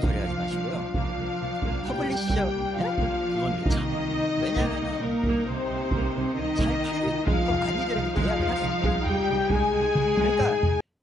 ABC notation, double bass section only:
X:1
M:4/4
L:1/16
Q:1/4=67
K:Cm
V:1 name="Double bass section" clef=bass
C,, C,, C,, C,, C,, C,, C,, C,, C,, C,, C,, C,, C,, C,, z C,, | C,, C,, C,, C,, C,, C,, C,, C,, C,, C,, C,, C,, C,, C,, z C,, | C,, C,, C,, C,, C,, C,, C,, C,, C,, C,, C,, C,, C,, C,, z C,, |]